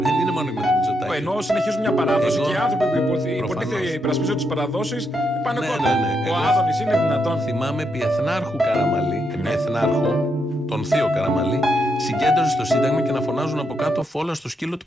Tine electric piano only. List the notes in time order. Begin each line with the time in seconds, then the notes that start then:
Already playing: B2 C#4 D4 F#4 A4
1.86 B2 C#4 D4 F#4 G#4
2.95 C3 C4 D#4 G4 A#4
4.04 C3 D4 D#4 G4 A4
5.85 A2 B3 E4 G4 B4
5.91 C4
6.93 A2 C4 E4 G4 B4
8.74 D3 C4 E4 F4 A4
9.82 D3 C4 E4 F4 A4
11.26 B2 C#4 D4 F#4 A4
12.70 B2 C#4 D4 F#4 G#4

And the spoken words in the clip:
Δεν είναι μόνο με το Μητσοτάκι. Ενώ συνεχίζουν μια παράδοση Εγώ- και οι άνθρωποι που υποθ- Προφανώς. υποτίθεται υπερασπίζονται τις παραδόσεις πάνε Ναι, κόντρα. ναι, ναι. Ο Εγώ- Άδωνης είναι δυνατόν. Θυμάμαι επί Εθνάρχου Καραμαλή, επί Ναι. Εθνάρχου, τον Θείο Καραμαλή, συγκέντρωσε στο Σύνταγμα και να φωνάζουν από κάτω φόλα στο σκύλο του